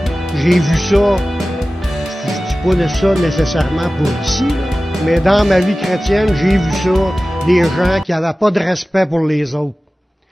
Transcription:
0.06 E2 B2 E3 G3 B3 G4 B4, kick, ride
0.28 E3 G3 B3 G4, ride
0.50 E2 B2 E3 G3 B3 G4 B4, snare, ride
0.73 G2 E3 G3 B3 G4 A4, kick, ride
0.95 B1 E3 G3 B3 G4 B4, kick, ride
1.17 E2 E3 G3 B3 G4 B4, kick, ride
1.39 E2 B2 E3 G3 B3 G4, snare, ride
1.61 E2 E3 G3 B3 G4, kick, ride
1.82 D2 D3 A3 D4 F#4 D5, kick, crash
2.06 A3 D4 F#4, ride
2.27 D3 A3 D4 F#4 F#5, snare, ride
2.50 D2 A3 D4 F#4, kick, ride
2.71 D3 A3 D4 F#4 F#5, kick, ride
2.94 C2 A3 D4 F#4 E5, kick, snare, ride
3.16 D3 A3 D4 F#4 D5, snare, ride
3.38 B1 A3 D4 F#4, kick, ride
3.60 E2 B2 E3 G3 B3 G4 B4, kick, ride
3.83 E3 G3 B3 G4, ride
4.05 E2 B2 E3 G3 B3 G4 B4, snare, ride
4.27 G2 E3 G3 B3 G4 A4, kick, ride
4.49 B1 E3 G3 B3 G4 B4, kick, ride
4.71 E2 E3 G3 B3 G4 B4, kick, snare, ride
4.94 E2 B2 E3 G3 B3 G4, snare, ride
5.16 C#2 E3 G3 B3 G4, kick, ride
5.38 D2 D3 A3 D4 F#4 A4 D5, kick, crash
5.61 A3 D4 F#4, ride
5.82 D3 A3 D4 F#4 A4 D5 F#5, snare, ride
6.05 D2 A3 D4 F#4, kick, ride
6.17 E5
6.28 D3 A3 D4 F#4 A4 D5 F#5, kick, ride
6.50 C2 A3 D4 F#4, kick, snare, ride
6.71 D3 D4 F#4 A4 C5 A5, snare, ride
6.75 A3 D4 F#4
6.94 D#2 A3 D4 F#4 B5, kick, ride
7.17 E2 B2 E3 G3 B3 E4 G4 B4 E5, kick, ride
7.39 E3 G3 B3 G4, ride
7.60 E2 B2 E3 G3 B3 E4 G4 B4 G5 B5, snare, ride
7.84 G2 E3 G3 B3 G4, kick, ride

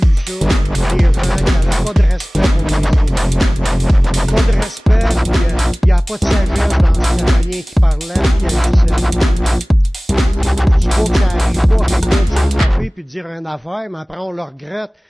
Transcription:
0.02 kick, ride
0.17 snare, closed hi-hat
0.27 open hi-hat, ride
0.41 G1, snare, closed hi-hat
0.50 kick, snare, ride
0.65 closed hi-hat, ride
0.75 F1, open hi-hat, ride
0.90 closed hi-hat
0.99 F1, kick, ride
1.14 F1, closed hi-hat
1.23 open hi-hat, ride
1.38 F1, snare, closed hi-hat
1.47 kick, snare, ride
1.62 snare, closed hi-hat
1.72 open hi-hat, ride
1.86 snare, closed hi-hat
1.96 kick, ride
2.11 closed hi-hat
2.20 open hi-hat, ride
2.35 G1, snare, closed hi-hat
2.44 kick, snare, ride
2.59 closed hi-hat
2.69 G1, open hi-hat, ride
2.83 closed hi-hat
2.93 kick, ride
3.07 F1, closed hi-hat, ride
3.17 open hi-hat, ride
3.32 closed hi-hat
3.41 kick, snare, ride
3.56 F1, closed hi-hat
3.65 open hi-hat, ride
3.80 open hi-hat
3.90 kick, ride
4.04 snare, closed hi-hat
4.14 open hi-hat, ride
4.28 F1, cross-stick, snare, closed hi-hat
4.38 kick, snare, ride
4.52 closed hi-hat, ride
4.62 cross-stick, open hi-hat, ride
4.77 closed hi-hat
4.86 A#1, kick
5.01 A#1, closed hi-hat
5.11 open hi-hat
5.25 A#1, closed hi-hat
5.34 kick, snare
5.49 closed hi-hat
5.59 open hi-hat
5.74 closed hi-hat
5.83 kick
5.98 closed hi-hat
6.07 open hi-hat
6.22 C2, closed hi-hat
6.31 kick, snare
6.46 closed hi-hat
6.56 C2, open hi-hat
6.70 closed hi-hat
6.80 kick
6.94 A#1, closed hi-hat
7.04 open hi-hat
7.19 closed hi-hat
7.28 kick, snare
7.43 closed hi-hat
7.52 open hi-hat
7.67 open hi-hat
7.77 kick
7.91 closed hi-hat
8.01 open hi-hat
8.15 C2, closed hi-hat
8.25 kick, snare
8.40 closed hi-hat
8.49 A#1, open hi-hat
8.64 closed hi-hat
8.73 kick
8.88 A#1, closed hi-hat
8.98 open hi-hat
9.12 A#1, closed hi-hat
9.21 kick, snare
9.37 closed hi-hat
9.46 open hi-hat
9.61 closed hi-hat
9.70 kick
9.85 closed hi-hat
9.95 open hi-hat
10.09 C2, closed hi-hat
10.18 kick, snare
10.33 closed hi-hat
10.43 C2, open hi-hat
10.58 closed hi-hat
10.67 kick
10.82 A#1, closed hi-hat
10.91 open hi-hat
11.06 closed hi-hat
11.15 kick, snare
11.30 A#1, closed hi-hat
11.40 open hi-hat
11.54 A#1, open hi-hat
11.64 kick
11.78 closed hi-hat
11.88 A#1, open hi-hat
12.03 A#1, cross-stick, closed hi-hat
12.12 kick, snare
12.27 C#2, closed hi-hat
12.36 cross-stick, open hi-hat
12.51 closed hi-hat
12.61 F1, kick, clap

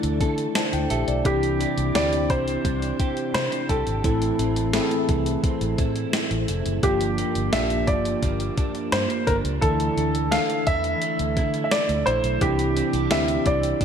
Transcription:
Already playing: D3 E3 A3 D4 E4 A4
0.03 D2, closed hi-hat
0.21 D3 A4, kick, closed hi-hat
0.38 closed hi-hat
0.55 D4 C5 A5, snare, closed hi-hat
0.73 D2 G5, closed hi-hat
0.90 A#1 G4 A4 E5, closed hi-hat
1.08 B1 D5, closed hi-hat
1.24 C2 C3 E3 C4 D4 E4 G4, kick, closed hi-hat
1.43 closed hi-hat
1.60 D4, closed hi-hat
1.78 C2, closed hi-hat
1.94 C4 D4 E4 G4 D5, snare, closed hi-hat
2.13 closed hi-hat
2.30 C2 C4 C5, kick, closed hi-hat
2.48 closed hi-hat
2.65 C2 D4, kick, closed hi-hat
2.82 closed hi-hat
3.00 G4, kick, closed hi-hat
3.17 closed hi-hat
3.34 C3 D4 C5, snare, closed hi-hat
3.52 closed hi-hat
3.69 C2 G4 A4, kick, closed hi-hat
3.87 G#1, closed hi-hat
4.04 A1 A2 E3 A3 C4 E4 A4, kick, closed hi-hat
4.22 closed hi-hat
4.39 A1 C4, closed hi-hat
4.56 closed hi-hat
4.73 A3 C4 E4 G#4, snare, closed hi-hat
4.81 A4
4.91 closed hi-hat
5.09 C2 E3, kick, closed hi-hat
5.26 closed hi-hat
5.44 C4, kick, closed hi-hat
5.61 A1, closed hi-hat
5.78 A2 E4, kick, closed hi-hat
5.96 closed hi-hat
6.13 C4, snare, closed hi-hat
6.31 A1, closed hi-hat
6.48 F1 E4, closed hi-hat
6.66 F#1, closed hi-hat
6.83 G1 G2 F3 A#3 D4 F4 G4, kick, closed hi-hat
7.01 closed hi-hat
7.18 A#3, closed hi-hat
7.35 G1, closed hi-hat
7.52 A#1 A#3 D4 F4 G4 E5, snare, closed hi-hat
7.70 closed hi-hat
7.87 G1 F3 D5, kick, closed hi-hat
8.05 closed hi-hat
8.23 G1 A#3, kick, closed hi-hat
8.40 closed hi-hat
8.57 D4, kick, closed hi-hat
8.75 closed hi-hat
8.92 G2 A#3 C5, snare, closed hi-hat
9.10 closed hi-hat
9.27 G1 D4 A#4, kick, closed hi-hat
9.44 C#2, closed hi-hat
9.61 D2 D3 E3 A3 D4 E4 A4, kick, closed hi-hat
9.80 closed hi-hat
9.97 D2 A3, closed hi-hat
10.15 closed hi-hat
10.31 E3 A3 D4 E4 A4 F5, snare, closed hi-hat
10.50 closed hi-hat
10.67 E2 E3 E5, kick, closed hi-hat
10.84 closed hi-hat
11.02 A3, closed hi-hat
11.19 D2, closed hi-hat
11.37 D3 E4, kick, closed hi-hat
11.54 closed hi-hat
11.64 E5
11.71 A3 D5, snare, closed hi-hat
11.89 D2, closed hi-hat
12.06 A#1 E4 C5, closed hi-hat
12.24 B1, closed hi-hat
12.41 C2 C3 E3 C4 D4 E4 G4, kick, closed hi-hat
12.59 closed hi-hat
12.76 C4, closed hi-hat
12.93 C2 D4, closed hi-hat
13.11 D2 C4 D4 E4 G4 E5, snare, closed hi-hat
13.28 closed hi-hat
13.46 C2 C4 D5, kick, closed hi-hat
13.63 closed hi-hat
13.81 C2 D4, kick, closed hi-hat

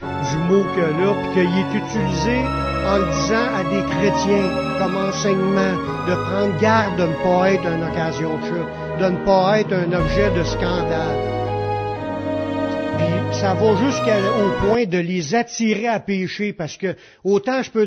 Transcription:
Already playing: C#4 C#5
0.02 F#1 F#2 F#3 F#4 A4 F#5 A5
0.18 C#4
0.26 C#5
0.35 C#5
0.50 F#4 C#5 C#6
0.66 F#5
0.75 G#4
0.83 C#5
0.98 C#3 A4 C#5 A5
1.14 C#4
1.31 C#5
1.46 F#4 B4
1.63 F#5
1.71 E4
1.79 C#5
1.94 C#2 C#3 E3 C#4 D#4 E4 A#4 C#5 D#5 A#5
2.11 C#4
2.27 A#4
2.42 C#4 C#5 E6
2.59 E5
2.75 C#5
2.91 C#3 D#6
3.08 C#4
3.15 C#6
3.24 A#4
3.40 E4 C#5 E5
3.57 E5
3.73 C#5
3.89 D#2 D#3 G3 D#4 G4 C#5 D#5 A#5
4.06 C#4
4.14 D#5
4.23 G4
4.38 G4 C#5 E6
4.56 D#5
4.71 C#5
4.88 A#3 G4 D#6
5.05 C#4
5.13 C#6
5.22 G4
5.37 A#4 C#5
5.54 D#5
5.70 C#5
5.86 G#1 G#2 G#3 B3 G#4 B4 D#6
6.02 B3
6.19 G#4
6.35 G#4 B4 B5
6.53 D#5
6.69 B4
6.85 E1 E2 E3 C#4 G#4 C#5 A#5
7.02 C#4
7.19 G#4
7.36 G#4 C#5 G#5
7.53 G#5
7.71 C#5
7.88 D#2 D#3 B3 G#4 B4 E5
8.06 B3
8.24 G#4
8.41 G#4 B4 D#5
8.60 G#5
8.77 B4
8.94 D#3 G3 A#3 G4 A#4
9.03 D#3
9.11 D#3 D#4
9.19 D#3
9.26 D#3
9.30 A#4
9.35 D#3
9.42 D#3
9.47 D#3 D#5
9.57 D#3
9.65 D#3 G5
9.73 D#3
9.81 D#3 D#5
9.88 D#3
9.98 G#1 G#2 G#3 B3 D#4 G#4 C#5 C#6, concert bass drum, crash
10.12 B3
10.24 G#4 B4 B5
10.37 B4
10.48 A#4 D#5 A#5
10.62 G#5
10.73 G#4 B4 G#5
10.86 G#4
10.98 D#3 F#4 F#5
11.10 B3
11.22 G#4
11.34 B4
11.47 G#4 D#5 G#5
11.60 G#5
11.72 B4
11.84 G#4
11.96 G1 G2 A#3 C#4 D#4 D#5
12.09 C#4
12.21 A#4
12.33 C#5
12.46 D#5
12.58 A#5
12.70 C#5
12.82 A#4
12.93 G#1 G#2 G#3 B3
13.07 B3
13.18 G#4
13.31 B4
13.43 D#5
13.55 G#5
13.66 A#4 B4 A#5
13.79 G#4
13.89 B1 B2 F#3 D#5 D#6
14.03 B3
14.14 F#4 C#5 C#6
14.27 B4
14.37 B4 D#5 B5
14.50 F#5
14.61 A#4 B4 A#5

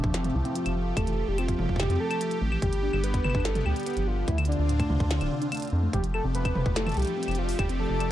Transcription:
Already playing: F3 A3 D4 G4
0.04 F1 F3, kick
0.14 F3 C4, snare, closed hi-hat
0.24 closed hi-hat, mid tom
0.35 C2 C3 E4
0.45 C4, closed hi-hat
0.55 F3 F4, closed hi-hat
0.66 F1 F3, closed hi-hat, claves
0.76 F3
0.97 F1 A3 A4, kick, closed hi-hat, claves
1.07 E3, closed hi-hat
1.28 F1 G4
1.38 C4 F4, closed hi-hat, claves
1.49 F3, kick, closed hi-hat
1.59 F1 F3, mid tom
1.62 mid tom
1.66 F1, kick, mid tom
1.69 mid tom
1.73 kick, mid tom
1.76 C3 G4, snare, closed hi-hat, mid tom, claves
1.83 kick
1.90 F2 C4, closed hi-hat
2.00 F3 A4
2.11 F3, closed hi-hat, claves
2.21 F3, closed hi-hat
2.31 closed hi-hat
2.42 A1 A3
2.52 E3, claves
2.62 G1 D3 B3 G4, kick, closed hi-hat
2.73 closed hi-hat
2.83 D4
2.93 G1 G3, claves
3.04 G3 B4, closed hi-hat
3.14 kick, closed hi-hat
3.24 G1 D3, mid tom, claves
3.30 claves
3.35 G1 D4, kick, claves
3.40 claves
3.45 G3 A4, snare, closed hi-hat
3.55 G3, closed hi-hat, mid tom
3.66 D2 G3 G4, claves
3.76 closed hi-hat
3.80 closed hi-hat
3.83 closed hi-hat
3.86 B3, closed hi-hat
3.90 closed hi-hat
3.93 G1, closed hi-hat
3.97 F3, closed hi-hat
4.07 F4
4.28 D2 A3 C4 E4 F4, kick, closed hi-hat
4.38 D3, closed hi-hat, claves
4.45 D3 D4, closed hi-hat
4.52 closed hi-hat
4.59 D2
4.69 A2, closed hi-hat
4.80 A3, kick, closed hi-hat, claves
4.90 D2 D3, mid tom
5.00 D2 D3, kick
5.11 D3, snare, closed hi-hat
5.21 D1, closed hi-hat, claves
5.31 C3
5.42 D4, closed hi-hat
5.52 A3, closed hi-hat, claves
5.55 closed hi-hat
5.57 closed hi-hat
5.60 closed hi-hat
5.62 closed hi-hat
5.65 closed hi-hat
5.68 closed hi-hat
5.70 F2 D4, closed hi-hat
5.83 A3
5.93 F1 F3 A3 D4 G4 D5, kick, closed hi-hat
6.04 closed hi-hat
6.14 C3 A4, claves
6.24 F1 C4
6.35 F3 B4, closed hi-hat
6.45 kick, closed hi-hat, claves
6.55 F1 F3, mid tom
6.66 F1, kick
6.76 A3 A4, snare, closed hi-hat
6.86 E3, closed hi-hat, mid tom, claves
6.89 closed hi-hat
6.92 closed hi-hat
6.94 C2, closed hi-hat
6.97 G4, closed hi-hat
6.99 closed hi-hat
7.02 closed hi-hat
7.05 F3, closed hi-hat
7.07 closed hi-hat
7.17 C4
7.23 closed hi-hat
7.28 F1 F3, closed hi-hat, claves
7.31 closed hi-hat
7.35 F3 F4, closed hi-hat
7.49 open hi-hat
7.59 F1 C3 G4, kick, closed hi-hat, claves
7.69 C4, closed hi-hat
7.79 F3 A4
7.90 F1
8.00 F3, closed hi-hat, claves

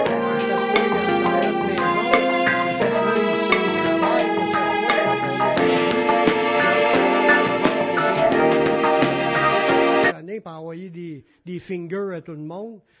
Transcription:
0.05 A#1 C#3 G#3 A#3 C#4 F4 G4 A#4 C5 G5, kick, closed hi-hat, low conga
0.39 closed hi-hat, muted conga, high conga
0.58 muted clean electric guitar stroke, high conga
0.74 G#3 G#4, muted clean electric guitar stroke, muted fingered electric bass stroke, cross-stick, closed hi-hat, muted conga
0.92 F2, muted clean electric guitar stroke
1.08 C#3 F3 G#3 C4 F4, closed hi-hat, low conga
1.26 G#3 C#4 F4 C5, kick, high conga
1.42 muted clean electric guitar stroke, muted fingered electric bass stroke, closed hi-hat, muted conga
1.61 F2, muted clean electric guitar stroke
1.78 G#3 C#4 F4 C5 F5, kick, closed hi-hat
1.96 muted clean electric guitar stroke, high conga
2.11 C4 C5, muted clean electric guitar stroke, cross-stick, closed hi-hat
2.29 muted clean electric guitar stroke, high conga
2.46 B1 G#3 C#4 F4 C5, kick, open hi-hat, muted conga
2.64 muted clean electric guitar stroke
2.80 C2 E3 G#3 A#3 B3 D#4 E4 A4 A#4 D5 E5, kick, closed hi-hat, muted conga, low conga
2.94 C4 E4 A#4 D#5
3.15 G#3 G#4, closed hi-hat, high conga
3.33 muted clean electric guitar stroke, high conga
3.50 F#3 F#4, muted clean electric guitar stroke, muted fingered electric bass stroke, cross-stick, closed hi-hat
3.68 G#1, muted clean electric guitar stroke
3.84 E3 E4, kick, closed hi-hat, muted conga, low conga
4.02 C4 E4 A#4 D#5, high conga
4.19 G#4 G#5, muted clean electric guitar stroke, muted fingered electric bass stroke, closed hi-hat, muted conga, high conga
4.37 G#1, muted clean electric guitar stroke
4.54 C4 E4 A#4 D#5, kick, closed hi-hat, muted conga
4.71 muted clean electric guitar stroke, high conga
4.88 C4 E4 A#4 D#5, muted fingered electric bass stroke, cross-stick, closed hi-hat
5.06 C2, high conga
5.23 C3, muted clean electric guitar stroke, open hi-hat, low conga
5.40 C4 E4 A#4 D#5
5.56 A#1 A#3 C4 D4 F4 A4 D5, kick, crash, low conga
5.74 snare, closed hi-hat
5.91 muted clean electric guitar stroke, kick, closed hi-hat, muted conga, high conga
6.09 D4 F4 A4 D5, muted fingered electric bass stroke, closed hi-hat, high conga
6.26 A1, muted clean electric guitar stroke, snare, closed hi-hat, muted conga
6.45 closed hi-hat
6.59 A1 D4 F4 A4 D5, closed hi-hat, muted conga, low conga
6.77 muted clean electric guitar stroke, closed hi-hat, high conga
6.93 C4 D4 F4 G4, kick, closed hi-hat
7.11 muted clean electric guitar stroke, closed hi-hat
7.28 D4 F4 A4 D5, muted fingered electric bass stroke, closed hi-hat, muted conga
7.46 A#1, muted clean electric guitar stroke, kick, closed hi-hat, high conga
7.63 muted clean electric guitar stroke, muted fingered electric bass stroke, snare, closed hi-hat, muted conga
7.80 A1, muted clean electric guitar stroke, closed hi-hat, high conga
7.97 D4 F4 A4 E5, open hi-hat, muted conga, low conga
8.14 D2 D4 F4 A4 E5, snare, closed hi-hat
8.30 D#2 A#3 C#4 F4 G4 A4 A#4 D#5, kick, closed hi-hat, low conga
8.40 A#4
8.49 snare, closed hi-hat
8.66 muted clean electric guitar stroke, kick, closed hi-hat, high conga
8.83 C#4 G4 A#4 D#5, muted fingered electric bass stroke, closed hi-hat, high conga
9.01 C#2, muted clean electric guitar stroke, snare, closed hi-hat
9.19 closed hi-hat
9.35 C#2 C#4 G4 A#4 D#5, closed hi-hat, low conga
9.52 muted clean electric guitar stroke, closed hi-hat, high conga
9.68 C#4 F4 G4 A#4, kick, closed hi-hat
9.86 muted clean electric guitar stroke, closed hi-hat
10.04 C#4 G4 A#4 D#5, muted fingered electric bass stroke, kick, closed hi-hat, muted conga

